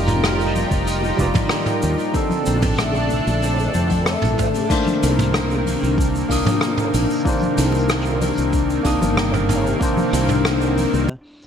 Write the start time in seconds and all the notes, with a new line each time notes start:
Already playing: F1 F3 G3 A#3 D#4 F4 G4 A#4
0.07 mid tom, open hi-hat, shaker
0.23 A#3, cross-stick, open hi-hat, shaker
0.39 open hi-hat, shaker
0.55 D#4, high conga, shaker
0.71 F1, kick, open hi-hat, shaker
0.86 D#4, open hi-hat, shaker
1.04 shaker
1.17 F1 G3 D#4 F4 D5, kick, low conga, shaker
1.34 kick, mid tom, open hi-hat, high bongo, high conga, shaker
1.49 A#3, cross-stick, open hi-hat, shaker
1.66 mid tom, open hi-hat, shaker
1.82 D#2 D#4, shaker
1.98 open hi-hat, shaker
2.13 D3 C4 D4 A4, kick, open hi-hat, shaker
2.30 open hi-hat, high conga, shaker
2.46 A#1 C4, shaker
2.62 kick, mid tom, open hi-hat, high bongo, shaker
2.78 A3, cross-stick, open hi-hat, shaker
2.94 open hi-hat, shaker
3.10 C4, high conga, low conga, shaker
3.27 A#1, open hi-hat, shaker
3.42 C4, open hi-hat, shaker
3.58 open hi-hat, shaker
3.74 F2 C4, high bongo, low conga, shaker
3.90 kick, open hi-hat, high conga, shaker
4.06 A3, cross-stick, open hi-hat, shaker
4.22 A#1, mid tom, open hi-hat, high bongo, shaker
4.38 C4, kick, mid tom, shaker
4.54 open hi-hat, shaker
4.69 C3 D#3 A#3 D4 C5, kick, crash, shaker
4.87 high conga, shaker
5.03 C2 D4, open hi-hat, shaker
5.19 mid tom, shaker
5.34 A#3, cross-stick, shaker
5.51 shaker
5.66 D4, open hi-hat, high conga, shaker
5.83 C2, shaker
5.98 D4, kick, shaker
6.15 shaker
6.29 C2 D#3 A#3 D4 D#6, kick, open hi-hat, low conga, shaker
6.45 mid tom, high bongo, high conga, shaker
6.61 A#3, cross-stick, shaker
6.77 mid tom, shaker
6.94 A#1 D4, open hi-hat, shaker
7.10 shaker
7.25 D#3 A#3 D4 C5, kick, shaker
7.42 high conga, shaker
7.57 C2 D4, open hi-hat, shaker
7.72 high bongo, shaker
7.89 A#3, cross-stick, shaker
8.05 shaker
8.21 D4, open hi-hat, high conga, shaker
8.38 C2, shaker
8.53 D4, kick, shaker
8.70 shaker
8.83 C2 D#3 A#3 D4 D#6, kick, open hi-hat, high bongo, low conga, shaker
9.01 G1, high conga, shaker
9.17 A#3, cross-stick, shaker
9.32 mid tom, high bongo, shaker
9.49 D4, mid tom, open hi-hat, shaker
9.67 shaker
9.80 D#3 A#3 C4 D4 C5, kick, shaker
9.97 high conga, shaker
10.13 C2 D4, open hi-hat, shaker
10.29 mid tom, shaker
10.45 A#3, cross-stick, shaker
10.61 shaker
10.77 D4, open hi-hat, high conga, shaker
10.94 C2, shaker